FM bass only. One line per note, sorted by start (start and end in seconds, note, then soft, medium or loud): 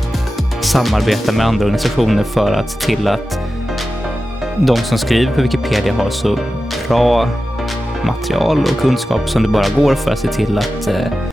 0.03 0.12 A#1 loud
0.14 0.25 A#1 medium
0.63 0.73 G#1 loud
1.00 1.09 A#2 medium
1.36 3.29 D#1 medium
3.31 5.00 F1 medium
5.02 6.95 C2 medium
6.97 8.90 A#1 medium
9.16 11.09 D#1 medium
11.12 11.31 F1 medium